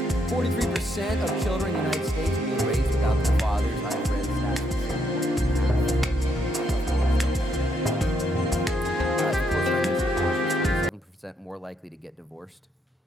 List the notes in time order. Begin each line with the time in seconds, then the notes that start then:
Already playing: D#3 G#3 A#3 C4 C5
0.10 F2 G4, kick, shaker
0.28 darbuka tek, shaker
0.61 F2, darbuka ka, shaker
0.76 finger snap, kick, shaker
0.94 shaker
1.09 D#2
1.27 darbuka tek, shaker
1.42 kick, darbuka ka, shaker
1.60 F2, shaker
1.75 darbuka tek
1.93 finger snap, shaker
2.08 kick, shaker
2.26 F2, darbuka ka, shaker
2.59 darbuka ka, darbuka tek, darbuka dum, shaker
2.74 C2 A#3 D4 F4, kick, shaker
2.92 shaker
3.07 darbuka dum
3.24 C2, darbuka ka, shaker
3.39 finger snap, kick, shaker
3.58 shaker
3.72 A#1
3.91 darbuka tek, shaker
4.05 kick, shaker
4.23 C2, shaker
4.56 finger snap, darbuka tek, shaker
4.71 kick, shaker
4.89 C2, darbuka tek, shaker
5.22 shaker
5.37 C2 C4, kick, shaker
5.55 darbuka tek, shaker
5.70 darbuka dum
5.88 C2, darbuka ka, shaker
6.03 finger snap, kick, shaker
6.22 shaker
6.36 A#1
6.55 darbuka tek, shaker
6.69 kick, darbuka ka, shaker
6.87 C2, darbuka tek, shaker
7.02 darbuka tek
7.20 finger snap, shaker
7.35 kick, shaker
7.53 C2, darbuka ka, shaker
7.85 darbuka ka, darbuka tek, darbuka dum, shaker
8.01 F2 D#3 G#3, kick, shaker
8.20 shaker
8.34 darbuka dum
8.52 F2, darbuka ka, shaker
8.67 G#4, finger snap, kick, shaker
8.85 G#4, shaker
8.99 D#2 F3
9.18 D#3, darbuka tek, shaker
9.33 G4, kick, shaker
9.40 G#4
9.48 F2 G4, shaker
9.66 C4
9.83 finger snap, darbuka tek, low conga, shaker
9.99 F4 G4, kick, shaker
10.16 F2 G#4, darbuka tek, shaker
10.50 F4, shaker
10.65 F2 D#3 F4, kick, shaker
10.83 darbuka tek, shaker